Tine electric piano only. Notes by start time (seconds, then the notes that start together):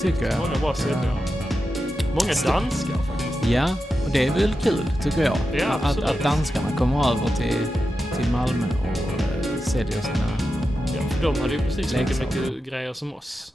0.06 E3 F#3 A3 C#4
0.43 E3 F#3 A3 B3
0.78 E3 F#3 A3 C#4
1.15 E3 F#3 A3 C#4
1.51 E3 F#3 A3 C#4
1.75 D3 F3 B3 C#4
1.99 D3 F3 B3 C#4
2.36 D3 F3 B3 C#4
2.71 D3 F3 B3 C#4
3.07 D3 F3 B3 C#4
3.43 D3 F3 B3 C#4
3.91 E3 F#3 A3 C#4
4.27 E3 F#3 A3 B3
4.62 E3 F#3 A3 C#4
4.99 E3 F#3 A3 C#4
5.34 E3 F#3 A3 C#4
5.58 D3 F3 B3 C#4
5.82 D3 F3 B3 C#4
6.19 D3 F3 B3 C#4
6.54 D3 F3 B3 C#4
6.91 D3 F3 B3 C#4
7.27 D3 F3 B3 C#4
7.50 D3 F3 B3 C#4
7.74 E3 F#3 A3 C#4
8.11 E3 F#3 A3 B3
8.46 E3 F#3 A3 C#4
8.83 E3 F#3 A3 C#4
9.19 E3 F#3 A3 C#4
9.43 D3 F3 B3 C#4
9.67 D3 F3 B3 C#4
10.04 D3 F3 B3 C#4
10.39 D3 F3 B3 C#4
10.75 D3 F3 B3 C#4
11.11 D3 F3 B3 C#4
11.35 D3 F3 B3 C#4
11.58 E3 F#3 A3 C#4
11.95 E3 F#3 A3 B3
12.30 E3 F#3 A3 C#4